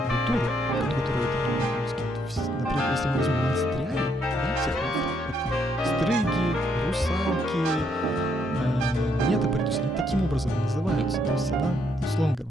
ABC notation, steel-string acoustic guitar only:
X:1
M:4/4
L:1/8
Q:"Swing" 1/4=155
K:Bbmix
V:1 name="Steel-string acoustic guitar"
[B,,A,DG] z [B,,A,DG] z [B,,A,DG] z [B,,A,DG] z | [B,,A,DG] z [B,,A,DG] z [B,,A,DG] z [B,,A,DG] z | [F,E=Ad] z [F,EAd] z [F,EAd] z [F,EAd] z | [E,_DGc] z [E,DGc] z [E,DGc] z [E,DGc] z |
[B,,A,DG] z [B,,A,DG] z [E,_DGc] z [E,DGc] z | [F,,E,=A,D] z [F,,E,A,D] z [F,,E,A,D] z [F,,E,A,D] z | [B,,A,DG] z [B,,A,DG] z [B,,A,DG] z [B,,A,DG] z | [B,,A,DG] z [B,,A,DG] z [B,,A,DG] z [B,,A,DG] z |]